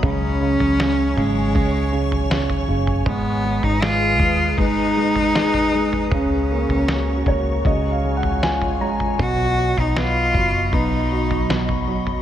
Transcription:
Already playing: F#3
0.03 C#2 C#3 C#4 C#5 G#5 C#6, kick, floor tom
0.41 C#3
0.60 C#2, floor tom
0.79 C#3, snare
1.16 G#1 C#3 G#3, floor tom
1.55 C#2 C#3, kick, floor tom
1.92 C#3
2.12 floor tom
2.30 C#3, snare
2.50 floor tom
2.68 F#1 C#3
2.87 floor tom
3.06 G#3 B3 G#4 B4 A#5 D#6, kick, floor tom
3.45 G#3
3.63 G#1 D#4, floor tom
3.82 G#3 F4, snare
4.20 D#2 G#3, kick, floor tom
4.58 G#1 G#3 D#4, kick, floor tom
4.97 G#3
5.16 floor tom
5.35 G#3, snare
5.54 floor tom
5.75 G#3
5.93 floor tom
6.11 C#2 C#3 C#4 F#4 C#5 C#6, kick, floor tom
6.51 A#3
6.69 C#2, floor tom
6.88 C#3, snare
7.26 C#2 A#3 C#5, kick, floor tom
7.65 C#2 C#3 F4 D#5 G#5, kick, floor tom
7.91 F5
8.04 G#3
8.17 F#5
8.23 floor tom
8.43 F4 G#5, snare
8.62 floor tom
8.81 A#1 G#3 A#5
9.00 floor tom
9.19 B1 B2 F#3 F#4 D#5 B5, kick, floor tom
9.58 F#3
9.78 B1 D#4, floor tom
9.96 B3 F4, snare
10.34 F#1 F#3, kick, floor tom
10.73 B1 B3 D#4, kick, floor tom
11.12 F#3
11.31 floor tom
11.50 B2, snare
11.69 floor tom
11.87 F#3
12.07 floor tom

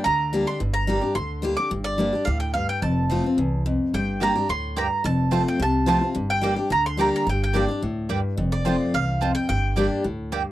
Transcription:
0.04 D2 D3 A#5
0.33 G3 A#3 D4 G4
0.47 D4 G4 C6
0.60 G1 G2
0.74 A#5
0.87 G3 A#3 D4 G4
1.01 D4 G4
1.15 D2 D3 C6
1.42 G3 A#3 D4 G4
1.57 D4 G4 D6
1.71 G1 G2
1.84 D5
1.98 G3 A#3 D4 G4
2.13 D4 G4
2.25 D2 A2 F5
2.40 G5
2.54 G2 F5
2.69 G5
2.82 F1 F2 A5
3.10 F3 A3 C4 F4
3.24 C4 F4
3.38 C2 E2
3.66 F2
3.94 G1 G2 G5
4.20 G3 A#3 D4 G4 D5 G5 A#5
4.35 D4 G4
4.49 D2 A2 C6
4.76 G2 A#3 G4 D5 G5 A#5
5.04 F1 F2 A5
5.31 F3 A3 C4 F4 C5 A5
5.48 G5
5.59 C2 C3 A5
5.86 F3 A3 C4 F4 C5 A5
6.01 C4 F4
6.15 G1 G2
6.30 G5
6.41 G3 A#3 D4 G4 D5 G5
6.56 D4 G4
6.70 D2 D3 A#5
6.86 C6
6.97 G3 A#3 D4 G4 D5 G5 A#5
7.16 A#5
7.27 G1 G2 G5
7.44 G5
7.53 G3 A#3 D4 G4 D5 G5
7.68 D4 G4
7.82 D2 A2
8.09 G2 A#3 G4 D5 G5
8.37 F1 F2
8.52 D5
8.65 F3 A3 C4 F4 C5 A5
8.94 C2 E2 F5
9.21 F2 C4 F4 C5 A5
9.35 G5
9.49 G1 G2 G5
9.76 G3 A#3 D4 G4 D5 G5
10.04 D2 A2
10.32 G2 A#3 G4 D5 G5

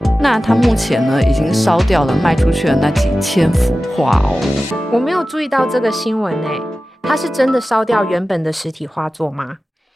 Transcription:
Already playing: A1 E3 A3 C#4 G4
0.05 A3 G5, kick, closed hi-hat
0.19 E3 A3 C#4 G4
0.34 closed hi-hat
0.48 A2 E3 A3 C#4 G4 G5
0.62 A1 C#4, kick, snare, clap, closed hi-hat
0.78 A4
0.92 A3 E5, closed hi-hat
1.07 C#4
1.21 A4 E5, kick, closed hi-hat
1.36 A1
1.50 A2 C#4, closed hi-hat
1.65 A4
1.79 A3, kick, snare, clap, closed hi-hat
1.94 A1 C#4
2.09 G1 E3 G3 B3 D4 E4 G4 B4, closed hi-hat
2.23 F#1 B3
2.38 G1 E4 B4, kick, closed hi-hat
2.52 B4
2.67 G1 B3 E5, closed hi-hat
2.81 E3 B3 D4 E4 A4
2.95 G2 B4 D5, kick, snare, clap, closed hi-hat
3.11 G2 B3
3.25 E4, closed hi-hat
3.40 G1 B4
3.54 B1 B3 B4, kick, closed hi-hat, reverse cymbal
3.83 B4, closed hi-hat
3.98 B3
4.12 G1 E3 B3 D4 E4 G4, kick, snare, closed hi-hat
4.42 C#2 B3, snare, closed hi-hat
4.56 E4, snare
4.71 F3 A3 D4 E4 A4 D6
5.15 E6
5.58 F3 A3 D4 E4 A4 C6
5.87 D6
6.31 F3 A3 D4 E4 A4
6.46 D6
7.04 F3 A3 D4 E4 B4 D6
7.48 E6
7.91 F3 A3 D4 E4 A4 C6

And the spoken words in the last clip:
那他目前呢，已经烧掉了卖出去的那几千幅画哦。我没有注意到这个新闻呢，它是真的烧掉原本的实体画作吗？